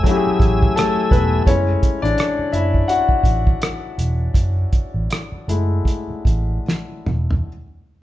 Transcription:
Already playing: A3 G#5 E6
0.03 F#3 A3 C#4, kick, closed hi-hat
0.09 E4 G4
0.17 G#4
0.27 muted fingered electric bass stroke
0.40 A1, kick, closed hi-hat
0.63 kick
0.76 A3 A4, cross-stick, closed hi-hat
1.11 E1 B3 B4, kick, closed hi-hat
1.47 F#1 G#3 A3 C#4 E4 C#5, kick, closed hi-hat
1.83 kick, closed hi-hat
2.02 A1 D4 D5, closed hi-hat
2.18 cross-stick, closed hi-hat
2.39 muted fingered electric bass stroke
2.52 F#1 E4 E5, closed hi-hat
2.74 kick
2.88 F#4 F#5, closed hi-hat
3.09 muted fingered electric bass stroke, kick
3.24 A1, kick, closed hi-hat
3.47 kick
3.62 cross-stick, closed hi-hat
3.98 E1, closed hi-hat
4.34 F#1, kick, closed hi-hat
4.73 kick, closed hi-hat
4.94 A1
5.10 cross-stick, closed hi-hat
5.32 muted fingered electric bass stroke
5.48 F#1 G#3 A3 E4, closed hi-hat
5.85 kick, closed hi-hat
6.10 muted fingered electric bass stroke
6.25 A1, kick, closed hi-hat
6.68 snare
7.06 E1, mid tom
7.31 floor tom

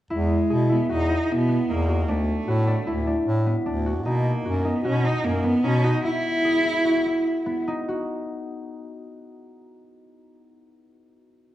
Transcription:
0.10 E2 G#3 E4
0.50 B2 G#4
0.69 B3 E4
0.89 E2 D#4 F#4
1.09 E4
1.28 B2 B3
1.49 B3
1.68 E2 A#3 D#4
1.88 F#4
2.07 D2 A3 D4
2.47 A2 F#4
2.67 D4
2.87 D2 E4
3.07 D4
3.26 A2
3.46 B3
3.65 D2 D4
3.86 F#4
4.04 B2 A#3 D#4
4.44 F#2 F#4
4.65 B3 D#4
4.84 B2 C#4 F#4
5.04 D#4
5.24 F#2 A#3
5.44 B3
5.64 B2 C#4 D#4
5.83 D#4 F#4
6.04 E4
6.45 G#4
6.65 E4
6.85 F#4
7.06 E4
7.46 B3
7.68 D#4
7.88 F#4

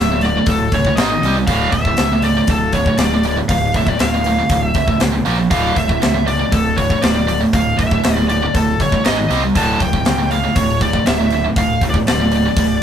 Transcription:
Already playing: D1 E5
0.00 D2 A2
0.09 D2 A2
0.21 D2 A2 D5, open hi-hat
0.34 D2 A2
0.46 D1 D2 A2 A4, kick, open hi-hat
0.72 C#2 D2 A2 C#5, kick, open hi-hat
0.85 D2 A2, kick
0.96 G#1 G#2 D#3 G#3 D#5, snare, open hi-hat
1.09 G#2 D#3
1.21 C2 C3 G3 C4, open hi-hat
1.37 C3 G3
1.47 D1 D2 A2 D3 F5, kick, open hi-hat
1.72 D1 D2 A2 E5, kick, open hi-hat
1.85 D2 A2, kick
1.97 C#2 D2 A2, snare, open hi-hat
2.09 D2 A2
2.21 D2 A2 D5, open hi-hat
2.33 D2 A2
2.47 D1 D2 A2 A4, kick, open hi-hat
2.72 D2 A2 C#5, kick, open hi-hat
2.86 D2 A2, kick
2.98 D1 D2 A2 D5, snare, open hi-hat
3.11 D2 A2
3.23 D2 A2, open hi-hat
3.36 D2 A2
3.49 D1 D2 A2 F5, kick, open hi-hat
3.74 D1 D2 A2 E5, kick, open hi-hat
3.87 D2 A2 D5, kick
3.99 D1 D2 A2 F5, snare, open hi-hat
4.13 D2 A2
4.24 D2 A2, open hi-hat
4.39 D2 A2
4.49 D1 D2 A2, kick, open hi-hat
4.65 E5
4.74 C#2 D2 A2, kick, open hi-hat
4.88 D2 A2, kick
5.00 C#2 D2 A2, snare, open hi-hat
5.14 D2 A2
5.26 A#1 A#2 F3 A#3, open hi-hat
5.39 A#2 F3
5.51 D1 D2 A2 D3 F5, kick, open hi-hat
5.76 D1 D2 A2 E5, kick, open hi-hat
5.87 D2 A2, kick
6.00 C#2 D2 A2, snare, open hi-hat
6.13 D2 A2
6.25 D2 A2 D5, open hi-hat
6.38 D2 A2
6.50 D1 D2 A2 A4, kick, open hi-hat
6.76 D2 A2 C#5, kick, open hi-hat
6.89 D2 A2, kick
7.01 D1 D2 A2 D5, snare, open hi-hat
7.14 D2 A2
7.27 D2 A2, open hi-hat
7.40 D2 A2
7.53 D1 D2 A2 F5, kick, open hi-hat
7.77 D1 D2 A2 E5, kick, open hi-hat
7.90 D2 A2, kick
8.03 D1 D2 A2, snare, open hi-hat
8.16 D2 A2
8.28 D2 A2 D5, open hi-hat
8.42 D2 A2
8.55 D1 D2 A2 A4, kick, open hi-hat
8.79 G1 D2 A2 C#5, kick, open hi-hat
8.92 D2 A2, kick
9.05 G#1 G#2 D#3 G#3 D#5, snare, open hi-hat
9.18 G#2 D#3
9.30 C2 C3 G3 C4, open hi-hat
9.42 C3 G3
9.55 D1 D2 A2 D3 A5, kick, open hi-hat
9.80 D1 D2 A2 G5, kick, open hi-hat
9.93 D2 A2, kick
10.05 C#2 D2 A2, snare, open hi-hat
10.20 D2 A2
10.31 D2 A2 F5, open hi-hat
10.46 D2 A2
10.56 D1 D2 A2 C#5, kick, open hi-hat
10.81 D2 A2 D5, kick, open hi-hat
10.93 D2 A2, kick
11.06 D1 D2 A2 E5, snare, open hi-hat
11.21 D2 A2
11.31 D2 A2, open hi-hat
11.47 D2 A2
11.56 D1 D2 A2 F5, kick, open hi-hat
11.81 D1, kick, open hi-hat
11.85 D2 A2
11.90 D5
11.94 D2 A2, kick
12.07 D1 D2 A2 D5, snare, open hi-hat
12.22 D2 A2
12.31 D2, open hi-hat
12.36 A2
12.48 D2 A2
12.56 D1, kick, open hi-hat
12.61 D2 A2

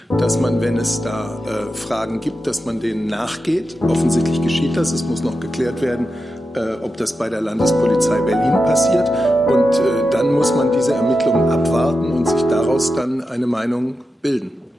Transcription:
0.10 A1 A2 B3 C#4 A4
3.81 E2 E3 G#3 E4 F#4
7.59 A1 A2 B3 C#4 A4 B4
8.32 F#5
8.53 B3 C#4 A4 E5
9.24 D5
9.46 B3 C#4 B4 C#5
10.20 B4
10.41 B3 C#4 A4
10.90 E5
11.33 E2 E3 E4 F#4 G#4
12.26 E4 F#4 G#4

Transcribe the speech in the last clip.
dass man, wenn es da äh, Fragen gibt, dass man denen nachgeht. Offensichtlich geschieht das. Es muss noch geklärt werden, äh, ob das bei der Landespolizei Berlin passiert. Und dann muss man diese Ermittlungen abwarten und sich daraus dann eine Meinung bilden.